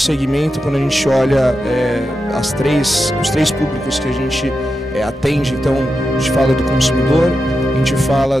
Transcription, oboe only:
X:1
M:3/4
L:1/8
Q:1/4=126
K:Cm
V:1 name="Oboe"
e2 d4 | c4 c B | =B2 c4 | c4- c z |
c6- | c6 |]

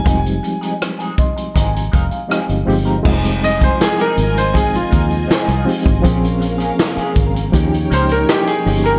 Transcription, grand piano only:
X:1
M:4/4
L:1/16
Q:1/4=80
K:Fm
V:1 name="Grand piano"
a8- a2 z6 | z2 e c A B2 c A F6- F- | F3 z6 z c B G A2 B |]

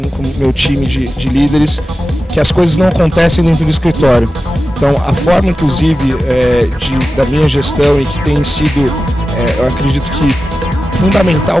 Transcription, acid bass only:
X:1
M:4/4
L:1/16
Q:1/4=146
K:none
V:1 name="Acid bass" clef=bass
E, F, E E, B, E, E, F, E E, B, E, E, F, E E, | B, E, E, F, E E, B, E, E, F, E E, B, E, E, F, | E E, B, E, E, F, E E, B, E, E, F, E E, B, E, | E, F, E E, B, E, E, F, E E, E, E, E, E, E, F, |
B, E, E, F, E E, B, E, E, F, E E, B, E, E, F, | E E, B, E, E, F, E E, B, E, E, F, E E, B, E, | E, F, E E, B, E, E, F, E E, B, E, E, F, E E, |]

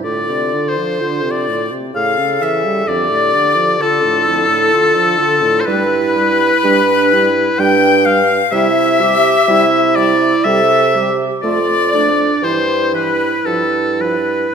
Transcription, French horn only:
X:1
M:3/4
L:1/16
Q:1/4=62
K:C
V:1 name="French horn" clef=bass
A,, C, D, F, D, C, A,, C, A,, ^C, E, G, | F,, A,, D, F, D, A,, F,, A,, D, F, D, A,, | G,2 G,2 G,2 G,2 G,2 G,2 | G,2 G,2 G,2 G,2 G,2 G,2 |
A,2 A,2 E,2 E,2 F,2 F,2 |]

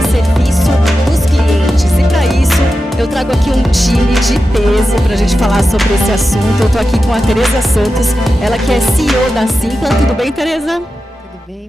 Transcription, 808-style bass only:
X:1
M:4/4
L:1/16
Q:"Swing 16ths" 1/4=146
K:C
V:1 name="808-style bass" clef=bass
D,,6 D,,4- D,, D,,4- D,, | D,,6 D,,4 z6 | G,,,6 G,,,4- G,,, G,,,4- G,,, | G,,,6 G,,,4 G,,,3 G,,3 |
A,,,6 A,,,4- A,,, A,,,4- A,,, | A,,,6 A,,,4 z6 | C,,2 z12 z2 |]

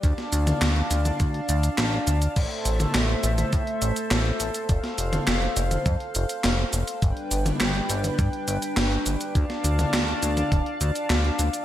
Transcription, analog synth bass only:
X:1
M:4/4
L:1/8
Q:1/4=103
K:Ddor
V:1 name="Analog synth bass" clef=bass
D,, D,, D,, D,, D,, D,, A,,, D,, | A,,, A,,, A,,, A,,, A,, A,,, A,,, A,,, | F,,, F,,, F,,, F,,, F,, F,,, F,,, F,,, | G,,, G,,, G,,, G,,, G,, G,,, G,,, G,,, |
D,, D,, D,, D,, D,,, D,, D,, D,, |]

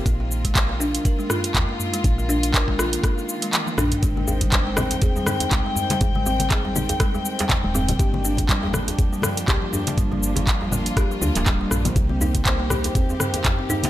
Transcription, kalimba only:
X:1
M:4/4
L:1/16
Q:"Swing 16ths" 1/4=121
K:Gphr
V:1 name="Kalimba"
B, B, z A, z B, D z B A, F z B, B, z A, | z B, D z B A, F z B, B, z A, z B, D z | A, A, z G, z A, C z A G, E z A, A, z G, | z A, C z A G, E z A, A, z G, z A, C z |
G F, D z G, G, z F, z G, B, z G F, D z | G, G, z F, z G, B, z G F, D z G, G, z F, | z C E z c B, G z C C z B, z C E z |]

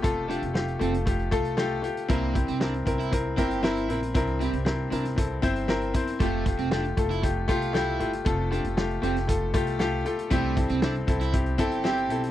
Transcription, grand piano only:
X:1
M:4/4
L:1/8
Q:1/4=117
K:C
V:1 name="Grand piano"
[A,FA] [A,FG] [A,FG] [A,FA] [A,FG] [A,FA] [A,FG] [A,FG] | [CE_B] [CEG] [CEB] [CEB] [CEB] [CEB] [CEB] [CEB] | [CE_B] [CEG] [CEB] [CEB] [CEA] [CEc] [CEB] [CEc] | [A,FG] [A,FG] [A,FG] [A,FA] [A,FG] [A,FG] [A,FG] [A,FG] |
[A,FA] [A,FG] [A,FG] [A,FG] [A,FA] [A,FG] [A,FGa] [A,FAg] | [CEG] [CEA] [CEA] [CEA] [CEG] [CEA] [CEG] [CEA] |]
V:2 name="Grand piano" clef=bass
C,3 z4 z | G,,3 z4 z | G,,3 z4 z | C,3 z4 z |
C,3 z4 z | G,,3 z4 z |]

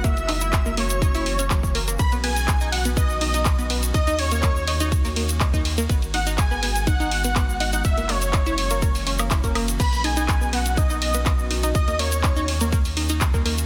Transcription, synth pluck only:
X:1
M:4/4
L:1/16
Q:1/4=123
K:B
V:1 name="Synth pluck"
[A,A] z [Dd] [Ee] z [A,A] [A,A] z [Dd] [Ee] z [Cc] [F,F] z [A,A] [A,A] | z [B,B] [B,B] z [Dd] [Dd] z [B,B] [B,B] z [Dd] [Dd] z [B,B] [B,B] z | [Dd] [Dd] z [A,A] [A,A] z [Dd] [Dd] z [A,A] [A,A] z [Dd] [Dd] z [A,A] | [B,B] z [Dd] [Dd] z [B,B] [B,B] z [Dd] [Dd] z [B,B] [B,B] z [Dd] [Dd] |
z [A,A] [A,A] z [Dd] [Ee] z [A,A] [A,A] z [Cc] [A,A] [Ee] [A,A] [A,A] z | [B,B] z [Dd] [Dd] z [B,B] [B,B] z [Dd] [Dd] z [B,B] [B,B] z [Dd] [Dd] | z [A,A] [A,A] z [Dd] [Dd] z [A,A] [A,A] z [Dd] [Dd] z [A,A] [A,A] z |]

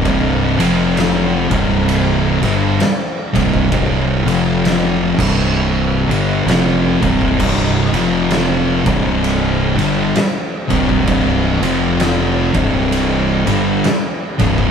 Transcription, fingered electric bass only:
X:1
M:4/4
L:1/8
Q:"Swing" 1/4=65
K:Fdor
V:1 name="Fingered electric bass" clef=bass
C,,, F,,,2 C,,,2 G,,, z C,,, | C,,, F,,,2 C,,,2 G,,, F,,, C,,, | C,,, F,,,2 C,,,2 G,,, z C,,, | C,,, F,,,2 C,,,2 G,,, z C,,, |]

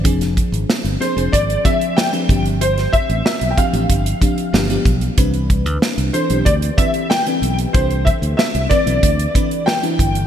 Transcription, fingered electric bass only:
X:1
M:4/4
L:1/16
Q:1/4=94
K:Gmix
V:1 name="Fingered electric bass" clef=bass
F,,,3 _A,,, z G,,, z F,,, A,,,2 z4 G,,,2- | G,,,3 A,,, z B,,, z A,,, G,,,2 z2 G,,,2 B,,,2 | C,,3 D,, z C,, z B,,, D,,2 z4 B,,,2 | C,,3 D,, z C,, z B,,, D,,2 z4 G,,,2 |]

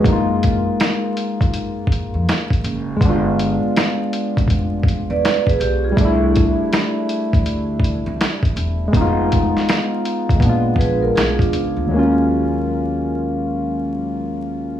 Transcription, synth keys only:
X:1
M:4/4
L:1/8
Q:"Swing 16ths" 1/4=81
K:Gb
V:1 name="Synth keys"
[A,B,EF]8 | [A,=B,=DF]8 | [=G,=A,=D=E]8 | [A,CEF]4 [A,C=DF]4 |
[E,,G,A,B,DF]8 |]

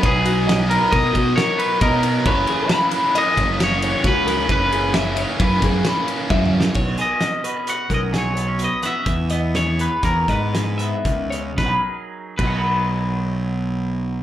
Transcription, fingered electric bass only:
X:1
M:5/4
L:1/8
Q:1/4=132
K:B
V:1 name="Fingered electric bass" clef=bass
B,,,4 B,, B,, z2 B,,2 | F,,, z4 F,,,3 C,,2 | F,,,4 F,, F,, z2 F,,2 | B,,, z4 B,,,4 z |
E,,4 E,, G,,3 C,,2 | B,,, z2 B,,,6- B,,, |]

